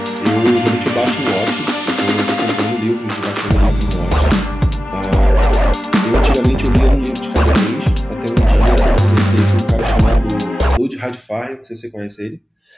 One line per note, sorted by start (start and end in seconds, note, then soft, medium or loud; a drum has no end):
0.00 3.47 G2 medium
0.00 3.47 G3 medium
0.00 0.18 A#3 medium
0.00 3.47 A#3 medium
0.00 3.47 D4 medium
0.00 0.18 A#4 loud
0.00 riser medium
0.06 open hi-hat medium
0.16 shaker soft
0.26 0.79 F4 medium
0.26 0.79 F5 medium
0.26 snare medium
0.26 closed hi-hat medium
0.46 snare medium
0.57 closed hi-hat medium
0.67 snare medium
0.67 closed hi-hat medium
0.87 1.06 D4 medium
0.87 1.06 D5 medium
0.87 snare medium
0.87 closed hi-hat medium
0.97 closed hi-hat medium
1.07 1.60 F4 medium
1.07 1.60 F5 medium
1.07 snare medium
1.07 closed hi-hat medium
1.27 snare medium
1.38 closed hi-hat medium
1.48 snare medium
1.48 closed hi-hat medium
1.68 1.87 D4 medium
1.68 1.87 D5 medium
1.68 snare medium
1.68 open hi-hat medium
1.78 shaker medium
1.88 2.27 F4 medium
1.88 2.27 F5 loud
1.88 snare medium
1.88 closed hi-hat medium
1.99 snare medium
2.09 snare loud
2.19 snare medium
2.19 closed hi-hat soft
2.29 2.68 F4 medium
2.29 2.68 F5 loud
2.29 snare loud
2.29 closed hi-hat medium
2.39 snare medium
2.49 snare loud
2.49 closed hi-hat soft
2.59 snare medium
2.59 closed hi-hat medium
2.69 swell medium
3.10 snare medium
3.24 snare medium
3.37 snare loud
3.50 3.69 G1 loud
3.50 9.95 G3 medium
3.50 9.95 A#3 medium
3.50 6.72 D4 medium
3.50 kick loud
3.50 closed hi-hat medium
3.50 crash loud
3.50 impact medium
3.81 closed hi-hat medium
3.91 closed hi-hat medium
4.11 4.30 D2 loud
4.11 open hi-hat medium
4.22 closed hi-hat medium
4.32 snare loud
4.32 closed hi-hat medium
4.62 kick medium
4.62 closed hi-hat medium
4.72 closed hi-hat medium
5.03 shaker medium
5.13 5.55 G1 loud
5.13 kick loud
5.13 closed hi-hat medium
5.43 closed hi-hat medium
5.53 5.72 F#1 loud
5.53 closed hi-hat medium
5.74 open hi-hat medium
5.84 closed hi-hat medium
5.94 snare loud
5.94 closed hi-hat medium
6.14 6.33 G1 medium
6.24 closed hi-hat medium
6.34 closed hi-hat medium
6.45 kick medium
6.45 shaker medium
6.55 6.73 G1 loud
6.65 shaker medium
6.75 6.94 G1 loud
6.75 10.77 C4 medium
6.75 kick loud
6.75 closed hi-hat medium
7.05 closed hi-hat medium
7.15 closed hi-hat medium
7.36 7.54 D2 medium
7.36 open hi-hat medium
7.46 closed hi-hat medium
7.56 snare loud
7.56 closed hi-hat medium
7.86 kick medium
7.86 closed hi-hat medium
7.96 closed hi-hat medium
8.27 shaker medium
8.37 8.96 G1 loud
8.37 kick loud
8.37 closed hi-hat medium
8.67 closed hi-hat medium
8.78 closed hi-hat medium
8.98 9.57 G2 loud
8.98 open hi-hat medium
9.08 closed hi-hat medium
9.18 snare loud
9.18 closed hi-hat medium
9.38 snare medium
9.48 closed hi-hat medium
9.59 closed hi-hat medium
9.69 kick medium
9.69 shaker medium
9.79 9.98 G1 loud
9.89 shaker medium
9.99 10.18 F1 loud
9.99 10.77 F3 medium
9.99 10.77 D#4 medium
9.99 10.77 G#4 medium
9.99 kick loud
9.99 closed hi-hat medium
10.30 closed hi-hat soft
10.40 closed hi-hat medium
10.60 10.77 C2 medium
10.60 open hi-hat medium
10.70 closed hi-hat medium